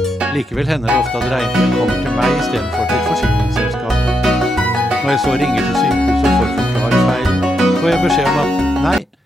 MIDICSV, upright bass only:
0, 0, Header, 1, 2, 480
1, 0, Start_track
1, 0, Key_signature, 5, "major"
1, 0, Tempo, 335196
1, 1737, Time_signature, 4, 2, 24, 8
1, 12859, End_track
2, 0, Start_track
2, 0, Title_t, "Upright bass"
2, 0, Program_c, 0, 32
2, 0, Note_on_c, 0, 42, 97
2, 528, Note_off_c, 0, 42, 0
2, 768, Note_on_c, 0, 35, 100
2, 1490, Note_off_c, 0, 35, 0
2, 1728, Note_on_c, 0, 35, 94
2, 2451, Note_off_c, 0, 35, 0
2, 2693, Note_on_c, 0, 30, 90
2, 3414, Note_off_c, 0, 30, 0
2, 3658, Note_on_c, 0, 40, 95
2, 4378, Note_off_c, 0, 40, 0
2, 4614, Note_on_c, 0, 35, 91
2, 5336, Note_off_c, 0, 35, 0
2, 5575, Note_on_c, 0, 35, 96
2, 6297, Note_off_c, 0, 35, 0
2, 6541, Note_on_c, 0, 42, 85
2, 7260, Note_off_c, 0, 42, 0
2, 7501, Note_on_c, 0, 30, 95
2, 8220, Note_off_c, 0, 30, 0
2, 8463, Note_on_c, 0, 37, 88
2, 9181, Note_off_c, 0, 37, 0
2, 9417, Note_on_c, 0, 35, 91
2, 10137, Note_off_c, 0, 35, 0
2, 10375, Note_on_c, 0, 42, 91
2, 11096, Note_off_c, 0, 42, 0
2, 11332, Note_on_c, 0, 30, 99
2, 12054, Note_off_c, 0, 30, 0
2, 12295, Note_on_c, 0, 37, 89
2, 12859, Note_off_c, 0, 37, 0
2, 12859, End_track
0, 0, End_of_file